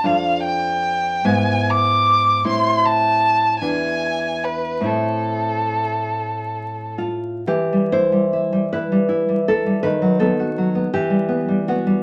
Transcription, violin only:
X:1
M:6/8
L:1/8
Q:3/8=51
K:Am
V:1 name="Violin"
f g2 ^g d'2 | c' a2 ^g2 B | A4- A z | [K:Em] z6 |
z6 |]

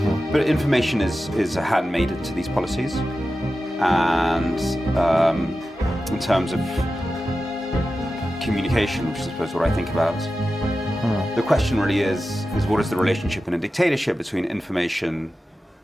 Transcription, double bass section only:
X:1
M:4/4
L:1/8
Q:1/4=125
K:Fdor
V:1 name="Double bass section" clef=bass
E,, E,, E,, E,, E,, E,, E,, z | C,, C,, C,, C,, C,, C,, C,, z | C,, C,, C,, C,, C,, C,, C,, z | F,,, F,,, F,,, F,,, F,,, F,,, F,,, z |
F,,, F,,, F,,, F,,, F,,, F,,, F,,, z | A,,, A,,, A,,, A,,, A,,, A,,, A,,, z | A,,, A,,, A,,, A,,, A,,, A,,, A,,, z |]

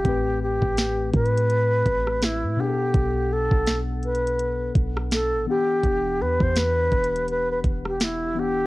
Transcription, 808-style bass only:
X:1
M:4/4
L:1/16
Q:"Swing 16ths" 1/4=83
K:Em
V:1 name="808-style bass" clef=bass
A,,,3 A,,,3 A,,4 A,,,3 A,, z2 | B,,,3 B,,,6- B,,, B,,,3 A,,, z2 | E,,,2 E,, E,,3 E,,,4 E,,,6 |]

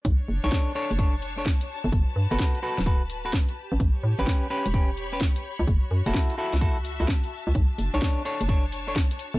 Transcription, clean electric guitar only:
X:1
M:4/4
L:1/16
Q:"Swing 16ths" 1/4=128
K:Bm
V:1 name="Clean electric guitar"
z3 [DAc]3 [DAc] z [DAc] z2 [DAc] z4 | z3 [FAB]3 [FAB] z [FAB] z2 [FAB] z4 | z3 [CGB]3 [CGB] z [CGB] z2 [CGB] z4 | z3 [EFA]3 [EFA] z [EFA] z2 [EFA] z4 |
z3 [DAc]3 [DAc] z [DAc] z2 [DAc] z4 |]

